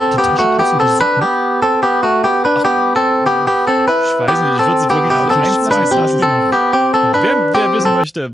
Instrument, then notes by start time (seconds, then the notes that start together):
clean electric guitar
0.00 C4 A4
0.18 B3 G4
0.39 A3 F#4
0.59 B3 G4
0.80 C4 A4
1.01 D4 B4
1.22 B3 G4
1.62 C4 A4
1.83 B3 G4
2.03 A3 F#4
2.24 B3 G4
2.45 D4 B4
2.65 B3 G4
2.96 C4 A4
3.26 B3 G4
3.47 B3 G4
3.67 C4 A4
3.88 E4 B4
4.28 B3 G4
4.59 C4 A4
4.90 B3 G4
5.10 B3 G4
5.30 C4 A4
5.71 D4 B4
5.91 C4 G4
6.22 C4 A4
6.52 B3 G4
6.73 C4 G4
6.94 C4 A4
7.14 D4 B4
7.55 C4 G4
7.85 C4 A4